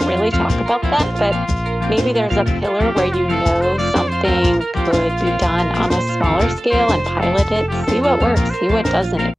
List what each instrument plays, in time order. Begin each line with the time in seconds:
0.00 fingered electric bass F2, trumpet F4, snare, closed hi-hat, shekere
0.17 clean electric guitar F4, closed hi-hat
0.32 fingered electric bass F2, clean electric guitar F3 A3 C4 F5, trumpet F4, kick, closed hi-hat
0.49 fingered electric bass A#1, clean electric guitar F3 A#3 C4, muted clean electric guitar stroke, kick, closed hi-hat, shekere
0.66 clean electric guitar A#4, closed hi-hat
0.82 clean electric guitar F3 A#3 C4 F4, trumpet E4, kick, closed hi-hat
0.98 fingered electric bass A#1, trumpet F4, clean electric guitar C5, snare, closed hi-hat, shekere
1.16 clean electric guitar F4, closed hi-hat, shekere
1.32 clean electric guitar F3 A#3 C4 F5, closed hi-hat
1.48 fingered electric bass A#1, kick, closed hi-hat, shekere
1.56 shekere
1.66 clean electric guitar A#4, closed hi-hat
1.81 clean electric guitar F3 A#3 C4 F4, closed hi-hat
1.98 fingered electric bass A#2, clean electric guitar C5, snare, closed hi-hat, shekere
2.15 clean electric guitar F4, closed hi-hat
2.30 fingered electric bass A#2, clean electric guitar F3 A#3 C4 F5, kick, closed hi-hat
2.46 fingered electric bass F1, clean electric guitar F3 A3 C4 F4, kick, closed hi-hat, shekere
2.62 trumpet F4, clean electric guitar A4, closed hi-hat
2.79 clean electric guitar F3 A3 C4 F4, trumpet G4, kick, closed hi-hat
2.96 fingered electric bass F1, clean electric guitar C5, snare, closed hi-hat, shekere
3.13 trumpet F4, clean electric guitar F4, closed hi-hat
3.28 clean electric guitar F3 A3 C4 F5, trumpet A4, closed hi-hat
3.46 fingered electric bass F1, kick, closed hi-hat, shekere
3.55 shekere
3.61 clean electric guitar A4, trumpet C5, closed hi-hat
3.78 clean electric guitar F3 A3 C4 F4, trumpet D5, closed hi-hat
3.95 fingered electric bass F2, clean electric guitar C5, snare, closed hi-hat, shekere
4.08 clean electric guitar F4, trumpet C5, closed hi-hat
4.25 fingered electric bass F2, clean electric guitar F3 A3 C4, trumpet A#4, kick, closed hi-hat
4.29 clean electric guitar F5
4.42 fingered electric bass A#1, clean electric guitar F3 A#3 F4, muted clean electric guitar stroke, kick, closed hi-hat, shekere
4.53 shekere
4.60 trumpet A#4, clean electric guitar A#4, closed hi-hat
4.74 clean electric guitar F3 A#3 C4 F4, trumpet G4, kick, closed hi-hat
4.85 shekere
4.91 fingered electric bass A#1, trumpet F4, snare, closed hi-hat, shekere
4.95 clean electric guitar C5
5.09 clean electric guitar F4, closed hi-hat
5.17 shekere
5.23 clean electric guitar F3 A#3 C4 F5, closed hi-hat
5.41 fingered electric bass A#1, kick, closed hi-hat, shekere
5.58 clean electric guitar A#4, closed hi-hat, shekere
5.73 clean electric guitar F3 A#3 C4, closed hi-hat, shekere
5.82 shekere
5.89 fingered electric bass A#2, trumpet C5, clean electric guitar C5, snare, closed hi-hat, shekere
6.07 clean electric guitar F4, closed hi-hat, shekere
6.21 fingered electric bass G1, clean electric guitar F3, trumpet A4, kick, closed hi-hat
6.25 clean electric guitar C4 F5
6.39 fingered electric bass F1, clean electric guitar F3 A3 C4 F4, kick, closed hi-hat, shekere
6.56 clean electric guitar A4, closed hi-hat
6.70 clean electric guitar F3 A3 C4 F4, trumpet C5, kick, closed hi-hat
6.88 fingered electric bass F1, clean electric guitar C5, snare, closed hi-hat, shekere
7.04 clean electric guitar F4, closed hi-hat, shekere
7.19 clean electric guitar F3 A3 F5, trumpet A4, closed hi-hat
7.23 clean electric guitar C4
7.38 fingered electric bass F1, kick, closed hi-hat, shekere
7.46 shekere
7.55 clean electric guitar A4, snare, closed hi-hat
7.68 clean electric guitar F3, trumpet G4, closed hi-hat
7.72 clean electric guitar A3 C4 F4
7.82 trumpet A4
7.87 fingered electric bass F2, clean electric guitar C5, snare, closed hi-hat, shekere
8.02 clean electric guitar F4, trumpet A4, closed hi-hat
8.20 fingered electric bass F2, clean electric guitar F3 A3 C4 F5, kick, closed hi-hat
8.34 fingered electric bass A#1, clean electric guitar F3 A#3 F4, trumpet A#4, kick, closed hi-hat, shekere
8.39 clean electric guitar C4
8.50 clean electric guitar A#4, trumpet C5, closed hi-hat
8.69 clean electric guitar F3 A#3 C4 F4, kick, closed hi-hat
8.84 fingered electric bass A#1, trumpet A#4, clean electric guitar C5, snare, closed hi-hat, shekere
9.02 clean electric guitar F4, closed hi-hat, shekere
9.17 clean electric guitar F3 A#3 C4 F5, trumpet A#4, closed hi-hat